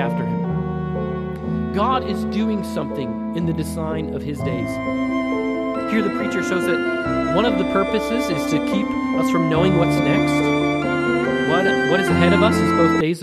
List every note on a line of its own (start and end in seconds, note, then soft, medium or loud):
0.00 0.48 D2 medium
0.00 0.50 F3 medium
0.00 0.03 A#3 soft
0.00 0.43 A#3 soft
0.00 0.03 F4 soft
0.00 0.43 F4 soft
0.00 0.46 A#4 medium
0.00 0.03 D5 soft
0.00 0.43 D5 soft
0.45 1.43 F#3 medium
0.45 1.41 F#4 medium
0.49 0.93 D#2 medium
0.95 1.39 A3 soft
0.95 1.39 A4 soft
0.95 1.39 C5 soft
1.41 1.91 E2 soft
1.41 3.41 A3 soft
1.41 2.41 F#4 medium
1.93 2.86 A3 soft
1.93 2.86 A4 soft
1.93 2.86 C5 soft
2.40 3.89 E4 medium
2.90 3.35 A3 soft
2.90 3.35 A4 soft
2.90 3.36 C5 soft
3.40 3.89 E2 soft
3.40 4.18 G#3 soft
3.90 4.35 B3 soft
3.90 4.35 G#4 soft
3.90 4.36 B4 soft
4.38 7.01 A1 medium
4.38 5.79 C4 medium
4.38 5.76 C6 medium
4.63 5.00 E4 soft
4.86 5.22 C4 soft
5.09 5.45 E4 soft
5.32 5.68 A4 medium
5.54 5.90 E4 soft
5.75 6.11 C4 soft
5.75 6.22 E4 medium
5.75 6.21 E6 medium
5.97 6.19 B3 soft
6.19 6.54 C4 medium
6.19 7.04 F4 medium
6.19 7.06 F6 medium
6.40 6.62 D4 soft
6.63 6.97 C4 soft
6.85 7.05 E4 soft
7.05 9.52 C2 medium
7.05 7.49 E4 medium
7.05 7.46 E6 medium
7.27 7.60 E4 medium
7.44 7.80 C4 medium
7.44 8.75 D4 medium
7.44 8.73 D6 medium
7.68 8.02 E4 medium
7.88 8.22 A4 medium
8.10 8.43 E4 medium
8.31 8.64 C4 medium
8.52 8.73 B3 soft
8.71 9.05 C4 medium
8.71 9.56 C4 medium
8.71 9.54 C6 medium
8.93 9.14 D4 soft
9.14 9.47 C4 medium
9.34 9.55 E4 medium
9.55 12.04 D2 medium
9.55 10.81 D4 loud
9.55 10.83 D6 loud
9.76 10.10 F4 medium
9.96 10.31 C4 medium
10.17 10.52 F4 medium
10.40 10.74 A4 medium
10.61 10.96 F4 medium
10.82 11.17 C4 medium
10.82 11.26 F4 medium
10.82 11.27 F6 loud
11.06 11.26 B3 medium
11.24 11.59 C4 medium
11.24 12.09 G4 medium
11.24 12.09 G6 loud
11.48 11.68 D4 medium
11.68 12.01 C4 medium
11.89 12.09 F4 medium
12.07 13.01 F2 medium
12.07 12.53 F4 loud
12.07 12.51 F6 loud
12.31 12.65 D4 medium
12.51 12.86 A3 medium
12.51 13.01 E4 loud
12.51 13.01 E6 loud
12.74 13.01 D4 medium
12.95 13.01 A4 medium